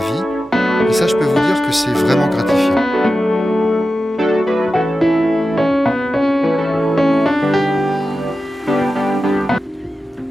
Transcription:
Already playing: analog polysynth C#4 E4 A4 C#5
0.52 analog polysynth F#3 A3 D4 F#4 A4, grand piano B3
0.80 grand piano A3
1.36 grand piano D4
1.94 analog polysynth F#3 A3 D4 F#4 A4
2.09 analog polysynth F#3 A3 D4 F#4 B4
2.49 grand piano C#4
2.77 grand piano B3
2.93 analog polysynth F#3 A3 D4 F#4 A4
3.04 grand piano A3
4.18 analog polysynth F#3 A3 D4 F#4 A4
4.46 analog polysynth F#3 A3 D4 F#4 B4
4.73 analog polysynth E3 A3 C#4 E4 A4, grand piano F#4
5.01 grand piano E4
5.57 grand piano C#4
5.86 grand piano B3
6.14 grand piano C#4
6.43 analog polysynth E3 A3 C#4 E4 B4
6.58 analog polysynth E3 A3 C#4 E4 A4
6.98 grand piano C#4
7.26 grand piano D4
7.42 analog polysynth D3 G3 B3 D4 G4
7.54 grand piano G4
8.67 analog polysynth D3 G3 B3 D4 G4
8.95 analog polysynth D3 G3 B3 D4 G4
9.23 analog polysynth D3 G3 B3 D4 G4
9.49 analog polysynth D3 F#3 A3 D4 F#4, grand piano B3

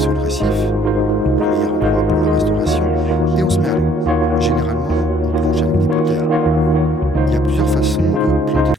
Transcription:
Already playing: fingered electric bass C#2
0.01 tine electric piano G#3 D#4 F4 C5
0.40 fingered electric bass G#1, tine electric piano G#3 D#4 F4 F#4 A#4 C5
0.84 tine electric piano G#3 D#4 F4 F#4 A#4 C5
1.26 fingered electric bass C2
1.40 tine electric piano G#3 D#4 F4 F#4 A#4 C5
1.80 fingered electric bass G#1, tine electric piano G#3 D#4 F4 F#4 A#4 C5
2.10 fingered electric bass D#2
2.24 tine electric piano G#3 D#4 F4 F#4 A#4 D#5
2.38 fingered electric bass G#1
2.65 fingered electric bass D#2, tine electric piano D#3 A#3 F4 F#4 C#5
3.09 tine electric piano D#3 A#3 F4 F#4 C#5
3.50 fingered electric bass F#2
3.65 tine electric piano D#3 A#3 F4 F#4 C#5
3.78 fingered electric bass D#2
4.05 fingered electric bass D#2, tine electric piano D#3 A#3 F4 F#4 C#5
4.49 tine electric piano D#3 A#3 F4 F#4 C#5
4.89 fingered electric bass D#2, tine electric piano D#3 A#3 F4 F#4 C#5
5.33 tine electric piano D#3 A#3 F4 F#4 C#5
5.74 fingered electric bass F#2
5.89 tine electric piano D#3 A#3 F4 F#4 C#5
6.29 tine electric piano D#3 A#3 F4 F#4 C#5
6.46 fingered electric bass D#2
6.73 tine electric piano D#3 A#3 F4 F#4 C#5
7.02 fingered electric bass C#2
7.14 fingered electric bass C#2, tine electric piano C#3 G#3 D#4 F4 C5
7.58 tine electric piano C#3 G#3 D#4 F4 C5
7.99 fingered electric bass F2
8.13 tine electric piano C#3 G#3 D#4 F4 C5
8.27 fingered electric bass C#2
8.53 fingered electric bass C#2, tine electric piano C#3 G#3 D#4 F4 C5

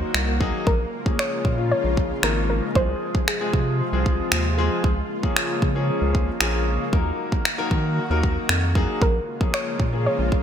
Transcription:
Already playing: supersaw synth D#3 F#3 A#3 F#4, grand piano F#3 A#3 D#4 C5, synth pluck A#4
0.14 analog synth bass C2, finger snap
0.40 grand piano F#3 A#3 D#4 G#4, kick
0.66 analog synth bass A#1, supersaw synth C#3 G#3 F4, synth pluck A#4, kick
1.06 grand piano F3 A#3 C#4 G#4, kick
1.19 synth pluck C#5, finger snap
1.45 analog synth bass A#2, kick
1.58 grand piano F3 A#3 C#4 F4
1.72 synth pluck C#5
1.84 analog synth bass A#1
1.97 kick
2.23 analog synth bass G#1, grand piano F3 A#3 C#4 D#4, synth pluck A#4, finger snap
2.50 synth pluck A#4
2.75 analog synth bass C2, supersaw synth C3 F3 F4, grand piano F3 G#3 C4 G#4, synth pluck C5, kick
3.15 kick
3.28 synth pluck G#4, finger snap
3.41 grand piano F3 G#3 C4 G#4
3.54 analog synth bass C3, kick
3.93 analog synth bass C2, grand piano F3 G#3 C4 G#4
4.06 kick
4.32 analog synth bass D#2, finger snap
4.58 grand piano F3 G#3 C4 G#4
4.83 analog synth bass C#2, supersaw synth C#3 A#3, kick
5.23 grand piano F3 A#3 C#4 G#4, kick
5.37 finger snap
5.62 analog synth bass C#3, kick
5.75 grand piano F3 A#3 C#4 G#4
6.02 analog synth bass C#2
6.15 kick
6.41 analog synth bass A#1, grand piano F3 A#3 C#4 G#4, finger snap
6.93 analog synth bass D#2, supersaw synth D#3 F#4, grand piano F#3 A#3 D#4 A#4, kick
7.32 kick
7.45 finger snap
7.58 grand piano F#3 A#3 D#4 A#4
7.71 analog synth bass D#3, kick
8.10 analog synth bass D#2, grand piano F#3 A#3 D#4 A#4
8.23 kick
8.49 analog synth bass F2, finger snap
8.75 grand piano F#3 A#3 D#4 G#4, kick
9.02 analog synth bass A#1, supersaw synth C#3 G#3 A#3 F4, synth pluck A#4, kick
9.41 grand piano F3 A#3 C#4 G#4, kick
9.54 synth pluck C#5, finger snap
9.80 analog synth bass A#2, kick
9.93 grand piano F3 A#3 C#4 G#4
10.06 synth pluck C#5
10.19 analog synth bass A#1
10.32 kick

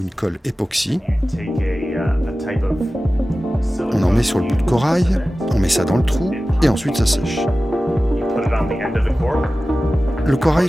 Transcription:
1.08 synth arpeggio sound A#3, kick, ride
1.23 synth arpeggio sound C4
1.33 open hi-hat, ride, high conga
1.47 tine electric piano A#3 D4 D#4 G4, snare
1.58 synth arpeggio sound C5, kick, snare, ride
1.72 snare
1.82 tine electric piano A#3 D4 D#4 G4, synth arpeggio sound D#4, open hi-hat, ride
1.97 high conga
2.07 kick, ride
2.21 synth arpeggio sound C4, snare
2.31 open hi-hat, ride
2.56 kick, snare, ride
2.70 synth arpeggio sound D#4, high conga
2.81 synth arpeggio sound A#3, open hi-hat, ride
2.94 tine electric piano A3 C4 D4 F4, synth arpeggio sound C4, ride
3.05 synth arpeggio sound A3, kick, open hi-hat
3.19 synth arpeggio sound C4
3.30 open hi-hat, ride, high conga
3.44 tine electric piano A3 C4 D4 F4
3.54 synth arpeggio sound D5, kick, snare, ride
3.69 snare
3.79 tine electric piano A3 C4 D4 F4, synth arpeggio sound F4, open hi-hat, ride
3.94 high conga
4.03 kick, ride
4.18 synth arpeggio sound C4
4.28 tine electric piano A3 C4 D4 F4, snare, open hi-hat, ride
4.53 kick, snare, ride
4.67 synth arpeggio sound F4, high conga
4.77 synth arpeggio sound A3, open hi-hat, ride
4.91 synth arpeggio sound C4, snare
5.02 synth arpeggio sound A3, kick, ride
5.16 synth arpeggio sound C4
5.26 open hi-hat, ride, high conga
5.40 tine electric piano A3 C4 D#4 G4, snare
5.51 synth arpeggio sound C5, kick, snare, ride
5.65 snare
5.75 tine electric piano A3 C4 D#4 G4, synth arpeggio sound F4, open hi-hat, ride
5.90 high conga
6.00 kick, ride
6.14 synth arpeggio sound C4, snare
6.25 open hi-hat, ride
6.49 kick, snare, ride
6.64 synth arpeggio sound F4, high conga
6.74 synth arpeggio sound A#3, open hi-hat, ride
6.88 tine electric piano A#3 D4 F4 G4, synth arpeggio sound D4, ride
6.98 synth arpeggio sound A#3, kick, open hi-hat
7.13 synth arpeggio sound D4
7.23 open hi-hat, ride, high conga
7.37 tine electric piano A#3 D4 F4 G4
7.48 synth arpeggio sound D5, kick, snare, ride
7.62 snare
7.72 tine electric piano A#3 D4 F4 G4, synth arpeggio sound F4, open hi-hat, ride
7.87 high conga
7.97 kick, ride
8.11 synth arpeggio sound D4
8.21 tine electric piano A#3 D4 F4 G4, snare, open hi-hat, ride
8.36 synth arpeggio sound A#3
8.46 synth arpeggio sound D4, kick, snare, ride
8.60 synth arpeggio sound D4, high conga
8.71 synth arpeggio sound A#4, open hi-hat, ride
8.85 synth arpeggio sound G4, snare
8.95 sub bass C2, synth arpeggio sound A#3, kick, ride, shaker
9.09 synth arpeggio sound C4, shaker
9.20 open hi-hat, ride, high conga
9.34 sub bass C2, tine electric piano A#3 D4 D#4 G4, snare, shaker
9.44 synth arpeggio sound C5, kick, snare, clap, ride, shaker
9.59 snare, shaker
9.69 sub bass C2, tine electric piano A#3 D4 D#4 G4, synth arpeggio sound D#4, open hi-hat, ride
9.83 sub bass C2, high conga, shaker
9.93 kick, ride, shaker
10.08 synth arpeggio sound C4, snare, shaker
10.18 sub bass A#1, clap, open hi-hat, ride
10.33 shaker
10.43 kick, snare, clap, ride, shaker
10.56 high conga

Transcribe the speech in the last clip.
une colle époxy On en met sur le bout de corail, on met ça dans le trou et ensuite ça sèche. Le corail